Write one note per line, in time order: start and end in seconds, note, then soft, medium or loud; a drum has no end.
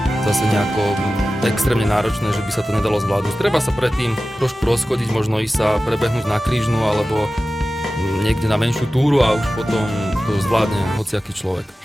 0.05 0.87 C2 medium
0.05 0.28 C3 medium
0.05 0.51 E3 loud
0.05 0.28 G3 medium
0.05 0.29 C4 medium
0.05 0.29 E4 medium
0.05 0.30 G4 medium
0.05 0.28 C5 loud
0.05 1.39 G5 loud
0.05 kick loud
0.05 ride loud
0.28 0.52 G3 medium
0.28 0.53 C4 medium
0.28 0.53 C5 medium
0.28 ride medium
0.32 0.53 E4 medium
0.32 0.53 G4 medium
0.51 0.75 C3 medium
0.51 0.97 E3 medium
0.51 0.74 G3 medium
0.51 0.72 C5 loud
0.51 snare loud
0.51 ride loud
0.55 0.75 C4 medium
0.55 0.75 E4 medium
0.55 0.76 G4 medium
0.73 0.86 G3 medium
0.73 0.86 C4 medium
0.73 0.86 E4 medium
0.73 0.85 G4 medium
0.73 0.98 C5 medium
0.73 ride medium
0.86 1.20 C4 soft
0.86 1.20 E4 medium
0.86 1.20 G4 medium
0.96 1.58 G2 loud
0.96 1.20 G3 medium
0.96 1.20 C4 medium
0.96 1.18 E4 medium
0.96 1.18 C5 medium
0.96 ride loud
1.19 1.66 C3 medium
1.19 1.66 E3 medium
1.19 1.31 G3 medium
1.19 1.31 C4 medium
1.19 1.30 E4 medium
1.19 1.30 G4 medium
1.19 1.44 C5 medium
1.19 kick medium
1.19 ride medium
1.31 1.41 C4 soft
1.31 1.41 E4 medium
1.31 1.42 G4 medium
1.42 1.64 C3 medium
1.42 1.64 G3 medium
1.42 1.64 C4 medium
1.42 1.65 E4 medium
1.42 1.65 G4 loud
1.42 1.64 C5 medium
1.42 snare loud
1.42 ride loud
1.65 1.85 C2 loud
1.65 1.76 G3 medium
1.65 1.76 C4 medium
1.65 1.75 E4 medium
1.65 1.74 G4 medium
1.65 1.86 C5 medium
1.65 kick medium
1.65 ride medium
1.75 1.88 C4 medium
1.75 1.87 E4 medium
1.75 1.87 G4 medium
1.84 2.12 F5 medium
1.84 kick medium
1.84 closed hi-hat soft
1.88 2.69 A#1 medium
2.10 2.35 D5 medium
2.10 kick medium
2.33 2.56 F5 medium
2.33 cross-stick loud
2.33 closed hi-hat medium
2.54 2.76 E5 medium
2.75 2.99 A#1 medium
2.75 3.23 D5 medium
2.75 kick medium
2.75 closed hi-hat medium
3.01 3.42 A#1 medium
3.22 3.45 A#4 medium
3.22 cross-stick loud
3.22 closed hi-hat medium
3.46 4.29 C2 medium
3.46 3.89 A4 medium
3.70 kick medium
3.70 closed hi-hat medium
3.91 4.35 G4 medium
3.91 kick medium
4.17 cross-stick loud
4.17 closed hi-hat medium
4.39 5.27 G4 medium
4.62 4.83 C2 medium
4.62 kick medium
4.62 closed hi-hat medium
4.87 5.48 C2 medium
5.08 cross-stick medium
5.08 closed hi-hat medium
5.54 6.36 D2 medium
5.54 5.76 A4 medium
5.54 kick loud
5.54 closed hi-hat medium
5.78 6.03 A4 medium
5.78 kick medium
6.01 6.24 E5 medium
6.01 cross-stick loud
6.01 closed hi-hat medium
6.24 6.45 D5 medium
6.47 6.67 D2 medium
6.47 6.93 D5 medium
6.47 kick medium
6.47 closed hi-hat soft
6.71 7.31 D2 medium
6.91 7.14 A4 medium
6.91 cross-stick medium
6.91 closed hi-hat medium
7.15 8.94 A#4 medium
7.38 8.20 D#2 medium
7.38 kick loud
7.38 closed hi-hat medium
7.61 kick medium
7.83 cross-stick loud
7.83 closed hi-hat medium
8.29 8.50 D#2 medium
8.29 kick loud
8.29 closed hi-hat medium
8.53 9.14 D#2 medium
8.75 cross-stick loud
8.75 closed hi-hat medium
9.21 10.03 A#1 medium
9.21 9.65 A#2 medium
9.21 9.65 D3 medium
9.21 9.65 F3 medium
9.21 9.66 A#3 medium
9.21 9.67 D4 medium
9.21 9.67 A#4 medium
9.21 9.43 F5 loud
9.21 kick loud
9.21 closed hi-hat medium
9.44 9.55 D5 medium
9.44 kick medium
9.66 9.89 A#2 medium
9.66 9.89 D3 medium
9.66 9.87 F3 medium
9.66 9.89 A#3 medium
9.66 9.88 D4 medium
9.66 9.90 A#4 medium
9.66 9.91 F5 medium
9.66 snare loud
9.66 closed hi-hat medium
9.89 10.23 F3 medium
9.89 10.24 A#3 medium
9.89 10.24 D4 medium
9.89 10.24 A#4 medium
9.89 10.13 E5 medium
10.13 10.33 A#1 medium
10.13 10.49 D5 loud
10.13 kick medium
10.13 closed hi-hat medium
10.25 10.34 F3 soft
10.25 10.35 A#3 soft
10.25 10.36 D4 medium
10.25 10.36 A#4 medium
10.35 10.76 A#1 medium
10.35 10.47 F3 medium
10.35 10.46 A#3 soft
10.35 10.45 D4 medium
10.35 10.44 A#4 medium
10.45 10.58 F3 soft
10.45 10.58 A#3 soft
10.45 10.58 D4 soft
10.45 10.57 A#4 soft
10.49 10.61 C5 loud
10.58 10.81 A#2 medium
10.58 10.82 D3 medium
10.58 10.82 F3 medium
10.58 10.82 A#3 medium
10.58 10.82 D4 medium
10.58 10.82 A#4 medium
10.58 10.83 A#4 medium
10.58 snare loud
10.58 closed hi-hat medium
10.81 10.98 C2 medium
10.81 10.98 C3 medium
10.81 10.98 E3 medium
10.81 10.94 G3 medium
10.81 10.94 D4 medium
10.85 10.94 E4 medium
10.85 10.93 G4 medium
10.85 10.98 A4 medium
10.94 10.98 G4 medium